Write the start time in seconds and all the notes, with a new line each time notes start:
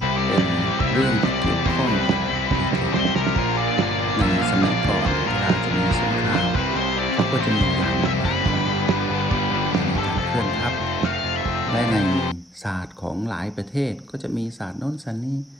Already playing: C2 C3 E3 G3 C4 E4 G4 B4
0.16 C3 E3 G3 C4 E4 D5
0.36 A1 C3 E3 G3 C4 E4, snare, crash
0.57 C3 E3 G3 C4 E4
0.80 C2 C3 E3 G3 C4 E4 E5, kick, crash
1.01 C2 C3 E3 G3 C4 E4 F#5
1.23 C2 C3 E3 G3 C4 E4 D5, snare, crash
1.44 E2 C3 E3 G3 C4 E4, kick, snare
1.65 E2 C3 E3 G3 C4 E4 C5, kick, crash
1.87 C2 C3 E3 G3 C4 E4 B4
2.08 C2 C3 E3 G3 C4 E4, snare, crash
2.29 C2 C3 E3 G3 C4 E4
2.50 C2 C3 E3 G3 C4 E4, kick, snare
2.71 C2 C3 E3 G3 C4 E4, snare
2.92 C2 C3 E3 G3 C4 E4 C5, snare
3.05 snare
3.15 C2 C3 E3 G3 C4 E4 A#4, snare
3.27 snare
3.35 A#1 A#2 D3 F3 A#3 D4 F4 A#4, kick, crash
3.57 A#2 D3 F3 A#3 D4 F4 D5
3.78 G1 A#2 D3 F3 A#3 D4 F4, snare, crash
4.00 A#2 D3 F3 A#3 D4 F4
4.21 A#1 A#2 D3 F3 A#3 D4 F4 E5, kick, crash
4.41 A#1 A#2 D3 F3 A#3 D4 F4 F5
4.53 snare
4.62 A#1 A#2 D3 F3 A#3 D4 F4 D5, snare, crash
4.84 D2 A#2 D3 F3 A#3 D4 F4, kick, snare
5.05 D2 A#2 D3 F3 A#3 D4 F4 C5, kick, crash
5.26 A#1 A#2 D3 F3 A#3 D4 F4 A#4
5.48 A#1 A#2 D3 F3 A#3 D4 F4, snare, crash
5.69 A#1 A#2 D3 F3 A#3 D4 F4
5.90 A#1 A#2 D3 F3 A#3 D4 F4, kick, crash
6.11 A#1 A#2 D3 F3 A#3 D4 F4
6.24 snare
6.33 A#1 A#2 D3 F3 A#3 D4 F4 C5, snare, crash
6.53 C2 C3 E3 G3 C4 E4 G4 B4 C5, kick, snare
6.75 C2 C3 E3 G3 C4 E4 C5, crash
6.97 C3 E3 G3 C4 E4 D5
7.18 A1 C3 E3 G3 C4 E4, snare, crash
7.39 C3 E3 G3 C4 E4 C5
7.60 C2 C3 E3 G3 C4 E4, kick, crash
7.82 C2 C3 E3 G3 C4 E4 C5
8.02 C2 C3 E3 G3 C4 E4 E5, snare, crash
8.25 F#1 C3 E3 G3 C4 E4 B4, kick, snare
8.45 G1 G2 D3 G3 B3 D4 G4 B4, kick, crash
8.66 G1 G2 D3 G3 B3 D4 G4
8.88 G1 G2 D3 G3 B3 D4 G4, snare, crash
9.09 G1 G2 D3 G3 B3 D4 G4
9.31 G1 G2 D3 G3 B3 D4 G4, kick, crash
9.52 G1 G2 D3 G3 B3 D4 G4
9.64 snare
9.73 G1 G2 D3 G3 B3 D4 G4, snare, crash
9.95 G1 G2 D3 G3 B3 D4 G4 A4, kick, snare
10.16 F1 F2 F3 A4, kick, open hi-hat
10.36 F1 F3 A3 C5, open hi-hat
10.59 F1 F3 A3, open hi-hat
10.80 F1 A3 C4, open hi-hat
11.01 F1 A3 C4 F5, snare, open hi-hat
11.23 F1 F3 F4, open hi-hat
11.37 E5
11.45 F1 A3 C4, kick, open hi-hat
11.67 B1 F3 F4 D5, open hi-hat
11.88 C2 C3 C5, open hi-hat
12.10 C3 E3, open hi-hat